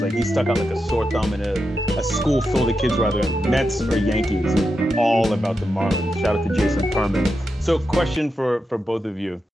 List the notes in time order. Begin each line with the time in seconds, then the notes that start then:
Already playing: A2 D4
0.10 F4, ride
0.21 G2 E4, kick, ride
0.46 F4
0.55 E2 G4, kick, snare, hi-hat pedal, ride
0.76 G#4
0.88 D2 A4, kick, ride
1.11 E4, ride
1.22 C2, kick, snare, hi-hat pedal, ride
1.44 ride
1.55 B1 F3 A3 D#4, kick, ride
1.66 A1
1.77 F#1 A4
1.88 A1 B4, kick, snare, hi-hat pedal, ride
2.10 F3 A3 D#4 D5, ride
2.21 G#1, kick, ride
2.26 D#5
2.44 F#4, ride
2.55 F#1 A4, kick, snare, hi-hat pedal, ride
2.80 C#5
2.89 A#1 G3 C4 D4 D5, kick, ride
3.11 C5, ride
3.22 D2, kick, snare, hi-hat pedal, ride
3.27 A4
3.44 G3 C4 D4 F#4, ride
3.56 C2 G4, kick, ride
3.66 A#1, snare
3.78 G1 A#3, snare
3.90 A#1 D4, kick, snare, hi-hat pedal, ride
4.12 F4, ride
4.24 D2 F#4, kick, ride
4.44 D3 F#3 C4 D#4
4.57 F#2, kick, snare, hi-hat pedal, ride
4.78 F#2 D3 F#3 C4 D#4
4.90 A#2 D4, kick, ride
5.13 F#4
5.24 A2, kick, snare, hi-hat pedal, ride
5.45 ride
5.57 G2, kick, ride
5.80 F3 A#3 D4
5.91 F2 A4, kick, snare, hi-hat pedal, ride
6.13 G4, ride
6.24 E2 G#4, kick, ride
6.50 B3
6.58 B1 E3 C4 D4 G#4, kick, snare, hi-hat pedal, ride
6.62 D4
6.79 F#4, ride
6.92 A1 G4, kick, ride
7.03 snare
7.14 G3 C4 D#4, snare
7.25 C2, kick, snare, hi-hat pedal, ride
7.47 ride
7.59 D2, kick
7.93 A#1 D3 C4 F#4 A#4, kick, snare, hi-hat pedal, ride